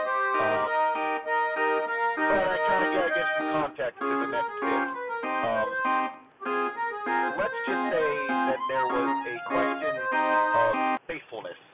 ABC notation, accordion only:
X:1
M:4/4
L:1/8
Q:1/4=196
K:Fm
V:1 name="Accordion"
[Gc]3 [GB] [Be]2 z2 | [Be]2 [Be]2 [Bf]2 [Be]2 | [Be]3 [df] [eg]2 z2 | z2 [GA]2 B A B c |
=B _B c e c [=Bc]2 z | z2 [GA]2 B A B c | c B c e c [=Bc]2 z | [=bc'] _b a b a f e f |
e c [Ec]4 z2 |]